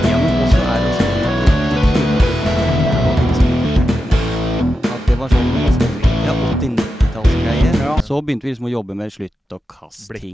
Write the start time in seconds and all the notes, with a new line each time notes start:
Already playing: E2 B2 E3 G#3 B3 E4
0.03 E1 E5, snare, ride
0.28 B1, ride
0.51 B1 B2 E3 B3 E4 F#4 D5, kick, ride
0.75 ride
0.99 F#1, snare, ride
1.23 B1, ride
1.28 C#5
1.46 D2 D3 A3 D4, kick, ride
1.50 F#4
1.71 D2, ride
1.76 B4
1.83 kick
1.94 D2, snare, ride
2.19 E1 E2 B2 E3 A3 B3 E4 B4, kick, crash
2.44 E1 E5, snare
2.57 snare
2.67 high tom
2.80 high tom
2.92 B1, mid tom
3.05 mid tom
3.17 E1, floor tom
3.29 floor tom
3.39 E1 E2 B2 E3, kick, crash
3.64 D2 D3 A3
3.76 E1 E2 B2, kick
3.88 snare, crash
4.11 A1 A2 E3 A3, kick, crash
4.36 crash
4.59 E1 E2 B2
4.83 snare, crash
5.08 kick
5.32 E1 E2 B2 E3, kick, crash
5.55 D2 D3 A3
5.68 E1 E2 B2, kick
5.80 snare, crash
6.03 A1 A2 E3 A3, kick
6.28 crash
6.51 E1 E2 B2
6.77 snare, crash
7.01 kick
7.24 E1 E2 B2 E3, kick, crash
7.49 D2 D3 A3
7.61 E1 E2 B2, kick
7.73 snare, crash
7.97 A2, kick